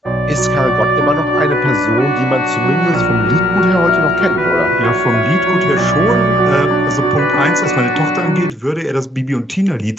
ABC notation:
X:1
M:3/4
L:1/8
Q:1/4=64
K:Bm
V:1 name="Oboe"
d3 B F2 | ^A3 B c2 | d3 B F z |]
V:2 name="Grand piano"
(3B,,, F, F (3D F D (3F D F, | (3^A,,, F, F (3E F E (3F E F, | (3B,,, F, F (3D F D (3F D F, |]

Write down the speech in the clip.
ist Karel Gott immer noch eine Person, die man zumindest vom Liedgut her heute noch kennt, oder? Ja, vom Liedgut her schon. Äh, also Punkt eins, was meine Tochter angeht, würde er das Bibi und Tina Lied